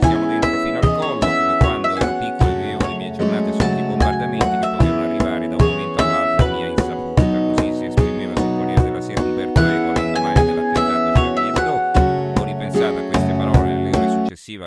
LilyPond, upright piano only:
\new Staff \with { instrumentName = "Upright piano" } { \time 6/8 \key e \major \tempo 4. = 50 e'4 gis'4 fis'8 fis'8 | fis'4 gis4 fis'8 fis'8 | e'4 gis'4 fis'8 fis'8 | dis'4 gis'4 fis'8 fis'8 |
e'4 gis'4 fis'8 fis'8 | fis'4 gis'4 fis'8 fis'8 | }